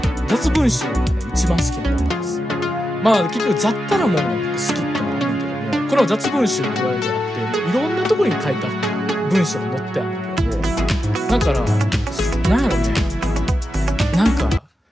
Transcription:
Already playing: analog synth pad D3 B3 F#4, synth pluck F#5
0.03 analog synth bass B1, synth pluck B3 C#4 D4 A4, kick, closed hi-hat, swell
0.17 closed hi-hat
0.29 synth pluck B3 C#4 D4 E4
0.43 analog synth bass B1, closed hi-hat
0.55 analog synth bass B2, finger snap, kick, closed hi-hat
0.69 closed hi-hat
0.81 synth pluck B3 C#4 D4 F#4
0.95 analog synth bass B1, closed hi-hat
1.07 kick, closed hi-hat
1.21 closed hi-hat
1.33 analog synth bass B1
1.47 closed hi-hat
1.58 analog synth bass B2, synth pluck D4, finger snap, kick, closed hi-hat
1.72 closed hi-hat
1.84 analog synth bass B1, synth pluck C#4
1.98 analog synth bass D2, closed hi-hat
2.10 analog synth pad C#3 G#3 F4, synth pluck F3 G#3 C#4 F4 G#4
2.50 synth pluck F3 G#3 C#4 F4 G#4
2.62 synth pluck F4
3.14 synth pluck G#4
3.40 synth pluck G#4
3.91 synth pluck F3 G#3 C#4 F4 G#4
4.17 synth pluck F3 G#3 C#4 F4 B4
4.69 synth pluck F3 G#3 C#4 D4 F4 G#4
4.95 synth pluck F3 G#3 C#4 F4 G#4
5.21 synth pluck C#4
5.73 synth pluck D4
5.99 synth pluck C#4
6.24 analog synth pad A2 F#3 F#4, synth pluck G#3 A3 C#4 F#4 G#4
6.63 synth pluck G#3 A3 C#4 F#4 G#4
6.76 synth pluck F#4
7.02 synth pluck A4
7.54 synth pluck G#4
8.05 synth pluck G#3 A3 C#4 F#4 A4
8.31 synth pluck G#3 A3 C#4 F#4 G#4
8.83 synth pluck G#3 A3 C#4 F#4 G#4
9.09 synth pluck G#3 A3 C#4 F#4 G#4
9.35 synth pluck G#4
10.38 analog synth bass G#1, analog synth pad B2 E4, synth pluck E3 G#3 B3 E4 G#4, clean electric guitar E4, kick, closed hi-hat, shaker
10.51 muted clean electric guitar stroke, closed hi-hat, shaker
10.64 clean electric guitar B3, synth pluck E4, open hi-hat, shaker
10.77 analog synth bass G#1, synth pluck E3 G#3 B3 E4 G#4, closed hi-hat, shaker
10.89 analog synth bass G#2, muted clean electric guitar stroke, kick, snare, clap, closed hi-hat, shaker
11.03 analog synth bass G#2, closed hi-hat, shaker
11.15 clean electric guitar B3, synth pluck F#4, open hi-hat, shaker
11.29 analog synth bass G#1, clean electric guitar C#4, closed hi-hat, shaker
11.41 clean electric guitar B3, synth pluck G#4, kick, closed hi-hat, shaker
11.55 analog synth bass G#1, closed hi-hat, shaker
11.67 analog synth bass G#2, muted clean electric guitar stroke, open hi-hat, shaker
11.81 clean electric guitar C#4, closed hi-hat, shaker
11.93 analog synth bass G#2, kick, snare, clap, closed hi-hat, shaker
12.07 clean electric guitar C#4, closed hi-hat, shaker
12.19 analog synth bass G#1, synth pluck E3 G#3 B3 E4 G#4, muted clean electric guitar stroke, open hi-hat, shaker
12.32 analog synth bass A1, clean electric guitar B3, closed hi-hat, shaker
12.44 analog synth bass G#1, synth pluck E3 G#3 B3 E4 F#4, clean electric guitar E4, kick, closed hi-hat, shaker
12.58 muted clean electric guitar stroke, closed hi-hat, shaker
12.64 synth pluck F#4
12.70 analog synth bass G#1, clean electric guitar B3, synth pluck E4, open hi-hat, shaker
12.84 closed hi-hat, shaker
12.96 analog synth bass F#1, synth pluck E3 G#3 B3 E4 G#4, muted clean electric guitar stroke, kick, snare, clap, closed hi-hat, shaker
13.10 closed hi-hat, shaker
13.22 analog synth bass G#1, synth pluck E3 G#3 B3 E4 G#4, clean electric guitar B3, open hi-hat, shaker
13.36 clean electric guitar C#4, closed hi-hat, shaker
13.48 clean electric guitar B3, kick, closed hi-hat, shaker
13.62 closed hi-hat, shaker
13.74 analog synth bass G#1, muted clean electric guitar stroke, open hi-hat, shaker
13.88 clean electric guitar C#4, closed hi-hat, shaker
14.00 analog synth bass G#2, synth pluck D4, kick, snare, clap, closed hi-hat, shaker
14.14 clean electric guitar C#4, closed hi-hat, shaker
14.25 analog synth bass B1, analog synth pad D3 B3 F#4, synth pluck F#3 B3 C#4 D4 F#4, muted clean electric guitar stroke, open hi-hat, shaker
14.39 analog synth bass C2, clean electric guitar E4, closed hi-hat, shaker
14.51 analog synth bass B1, clean electric guitar B3, synth pluck E4, kick, closed hi-hat, shaker

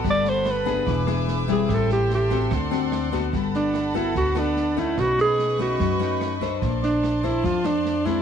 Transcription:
Already playing: nylon-string guitar B3 F#4 A4, string section A4 F#5
0.04 upright bass G1, nylon-string guitar G3, string section A5 B5, kick, snare
0.10 alto saxophone D5
0.25 snare
0.29 alto saxophone C5
0.45 cross-stick, snare
0.51 alto saxophone B4
0.65 nylon-string guitar B3 D4 G#4, kick, snare
0.86 upright bass E1, nylon-string guitar E3, string section B4 E5 G#5 D6, kick, snare
1.07 nylon-string guitar B3 D4 G#4, cross-stick, snare
1.28 snare
1.48 nylon-string guitar G3 C4 E4, alto saxophone G#4, kick, snare
1.68 upright bass A1, nylon-string guitar A2, string section A4 G5 C6, kick, cross-stick, snare
1.74 alto saxophone A4
1.90 alto saxophone G4, snare
2.10 snare
2.15 alto saxophone G4
2.30 nylon-string guitar C4 F#4 A4, kick, snare
2.51 upright bass D2, nylon-string guitar D3, string section D5 F#5, kick, cross-stick, snare
2.71 nylon-string guitar C4 F#4 A4, snare
2.92 cross-stick, snare
3.12 nylon-string guitar B3 F#4 A4, kick, snare
3.33 upright bass G1, nylon-string guitar G3, string section A4 F#5 A5 B5, kick, snare
3.54 alto saxophone D4, snare
3.74 cross-stick, snare
3.94 nylon-string guitar B3 F#4 A4, alto saxophone E4, kick, snare
4.15 upright bass D2, nylon-string guitar D3, alto saxophone F#4, kick, snare
4.35 nylon-string guitar B3 F#4 A4, alto saxophone D4, cross-stick, snare
4.57 snare
4.77 nylon-string guitar A3 C#4 D#4, alto saxophone E4, kick, snare
4.97 upright bass B1, nylon-string guitar B2, alto saxophone F#4, string section B4 D#5 B5 C#6, kick, cross-stick, snare
5.18 alto saxophone G#4, snare
5.39 snare
5.59 nylon-string guitar A3 C#4 D#4, alto saxophone F#4, kick, snare
5.79 upright bass F#2, nylon-string guitar F#3, kick, cross-stick, snare
5.99 nylon-string guitar A3 C#4 D#4, snare
6.21 cross-stick, snare
6.41 nylon-string guitar D4 A4 C5, kick, snare
6.62 upright bass A#1, nylon-string guitar A#3, string section D5 A5 C6, kick, snare
6.83 alto saxophone D4, snare
7.03 cross-stick, snare
7.23 nylon-string guitar D4 A4 C5, alto saxophone E4, kick, snare
7.43 upright bass F2, nylon-string guitar F3, alto saxophone F4, kick, snare
7.64 nylon-string guitar D4 A4 C5, alto saxophone D4, cross-stick, snare
7.85 snare
8.05 nylon-string guitar G#3 C4 D4, alto saxophone E4, kick, snare

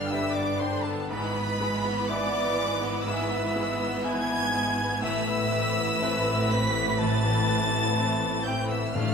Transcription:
Already playing: double bass section G1, harp G2 D3 D4 B4 D5 G5 D6, grand piano G2 D3 D4 G4 B4, cello section G2, viola section D3 D4, french horn section G3 D4, violin section B3 G4 F6, flute F5
0.10 violin section G3 E6, grand piano D4 G4 B4, flute E5, harp G5
0.34 violin section B3 D6, flute D5, harp B5
0.60 grand piano D4, violin section D4 C6, flute C5, harp G5
0.83 flute A4, harp B4, violin section A5
0.88 violin section B3
1.09 double bass section G#1, grand piano G#2, harp G#2, cello section G#2, viola section E3 B3, french horn section B3 E4, flute B4, violin section B4 B5
1.13 violin section G#3
1.36 harp G#3, violin section B3
1.60 grand piano G#3, violin section G#3, harp B4
1.85 violin section B3, harp E4
2.07 violin section G#3 D6, grand piano B3 E4 B4, flute D5, harp E5
2.33 violin section B3, harp B5
2.58 violin section G#3, grand piano B3, harp E5
2.81 violin section B3, harp B4
3.04 harp G#2, grand piano G#2, violin section G#3 E6, flute E5
3.30 violin section B3
3.55 violin section G#3, grand piano G#3, harp B4
3.79 violin section B3, harp E4
4.04 violin section G#3 G#6, grand piano B3 E4 B4, harp E5, flute G#5
4.29 violin section B3, harp B5
4.53 violin section G#3, grand piano B3, harp E5
4.78 violin section B3, harp B4
5.02 double bass section A1, grand piano A2, cello section A2, harp A2, viola section E3 A3, violin section A3 B4 E6, french horn section E4 B4, flute E5
5.27 violin section B3, harp C4
5.51 grand piano E3, violin section C4, harp B4
5.76 violin section B3
6.01 violin section A3, grand piano C4 E4 B4, harp E5
6.27 violin section B3, harp B5
6.50 violin section C4 B6, grand piano C4, harp E5, flute B5
6.74 violin section B3, harp B4
6.99 grand piano A2, harp E3, violin section A3 A6, flute A5
7.24 violin section B3, harp C4
7.47 grand piano E3, violin section C4, harp B4
7.71 violin section B3
7.96 violin section A3, grand piano C4 E4 B4, harp E5
8.20 violin section B3, harp B5
8.45 violin section C4 G6, grand piano C4, harp E5, flute G5
8.69 violin section B3 E6, harp B4, flute E5
8.94 double bass section A1, grand piano A2, cello section A2, harp A2, timpani A2, viola section D3 A3, violin section A3 D5 F6, french horn section A3 D4, flute F5

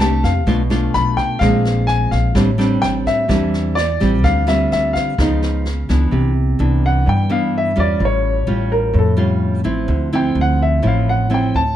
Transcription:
Already playing: upright bass C2, nylon-string guitar C3
0.00 nylon-string guitar A3 D4 G4, grand piano A5, cross-stick
0.23 upright bass F2, grand piano F5, kick, snare
0.47 upright bass B1, nylon-string guitar B2 A3 D4 F4, kick, snare
0.70 nylon-string guitar A3 D4 F4, cross-stick, snare
0.94 upright bass B1, grand piano B5, snare
1.17 grand piano G5, kick, snare
1.39 upright bass A#1, nylon-string guitar A#2 G#3 C4 D4, grand piano F5, kick, cross-stick, snare
1.65 snare
1.87 grand piano G#5, snare
2.11 upright bass A#1, grand piano F5, kick, snare
2.35 upright bass A1, nylon-string guitar A2 G3 C4 D4, kick, cross-stick, snare
2.58 nylon-string guitar G3 C4 D4, snare
2.82 upright bass A1, grand piano G5, snare
3.06 grand piano E5, kick, snare
3.28 upright bass E2, nylon-string guitar E3 G3 C4 D4, kick, cross-stick, snare
3.54 snare
3.75 grand piano D5, cross-stick, snare
4.00 upright bass A1, nylon-string guitar G3 C4 F4, kick, snare
4.24 upright bass D2, nylon-string guitar D3, grand piano F5, kick, snare
4.47 nylon-string guitar G3 C4 F4, grand piano E5, cross-stick, snare
4.72 upright bass D2, grand piano E5, snare
4.93 grand piano F5, kick, snare
5.18 upright bass C#2, nylon-string guitar C#3 F3 B3 D#4, kick, cross-stick, snare
5.42 snare
5.65 snare
5.89 upright bass C#2, nylon-string guitar E3 B3 D4, kick, snare
6.11 upright bass C2, nylon-string guitar C3
6.59 upright bass C2, nylon-string guitar E3 B3 D4
6.86 grand piano F#5
7.06 nylon-string guitar G2, upright bass G2, grand piano G5
7.29 nylon-string guitar E3 B3 D4, grand piano F5
7.58 grand piano E5
7.76 upright bass E2, nylon-string guitar G3 C#4 F4
7.80 grand piano D5
7.99 upright bass A1, nylon-string guitar A2
8.05 grand piano C#5
8.47 upright bass A1, nylon-string guitar G3 C#4 F4
8.72 grand piano A#4
8.94 upright bass F2, nylon-string guitar A2
8.99 grand piano A4
9.17 nylon-string guitar G3 C#4 F4
9.64 upright bass A1, nylon-string guitar F3 C4 E4
9.88 upright bass D2, nylon-string guitar D3
10.13 nylon-string guitar F3 C4 E4, grand piano G5
10.35 upright bass D2
10.41 grand piano F#5
10.62 grand piano E5
10.82 upright bass A1, nylon-string guitar A2 F3 C4 E4
10.87 grand piano F5
11.09 grand piano F#5
11.30 nylon-string guitar F3 C4 E4
11.34 grand piano G5
11.54 upright bass D2, grand piano A5

